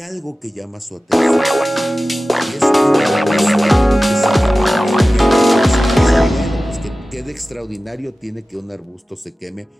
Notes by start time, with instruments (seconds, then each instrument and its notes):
1.13 wobble bass C#2, tine electric piano B3 D#4 E4 G#4, analog synth pad B3 E4 C#5, tenor saxophone C#4, snare, open hi-hat, riser
1.33 open hi-hat
1.45 open hi-hat
1.65 open hi-hat
1.77 snare, open hi-hat
1.98 open hi-hat
2.10 open hi-hat
2.30 wobble bass B1, open hi-hat
2.42 analog synth pad G#3 D#4, cross-stick, snare, open hi-hat
2.62 tine electric piano C#4 D#4 F#4 G#4, open hi-hat
2.74 tine electric piano C#4 D#4 F#4 G#4, open hi-hat
2.94 wobble bass D#2, tenor saxophone B3, open hi-hat
3.06 tenor saxophone B3, snare, open hi-hat
3.26 wobble bass D#2, cross-stick, open hi-hat
3.39 open hi-hat
3.59 open hi-hat
3.71 tine electric piano B3 C#4 F#4 G#4, tenor saxophone C#4, analog synth pad F#4, kick, snare, open hi-hat
3.91 open hi-hat
4.03 snare, open hi-hat
4.23 wobble bass E1, open hi-hat
4.35 kick, snare, open hi-hat
4.55 wobble bass G#1, open hi-hat
4.67 snare, open hi-hat
4.88 open hi-hat
5.00 analog synth pad A#3 E5, kick, snare, open hi-hat
5.20 tine electric piano A#3 C#4 E4 G#4, snare, open hi-hat
5.32 tine electric piano A#3 C#4 E4 G#4, snare, open hi-hat
5.35 open hi-hat
5.38 open hi-hat
5.41 open hi-hat
5.44 open hi-hat
5.47 open hi-hat
5.50 wobble bass A#1, snare, open hi-hat
5.65 kick, snare, open hi-hat
5.75 snare
5.85 snare, open hi-hat
5.91 snare
5.97 wobble bass C#2, tine electric piano B3 D#4 E4 G#4, kick, crash, impact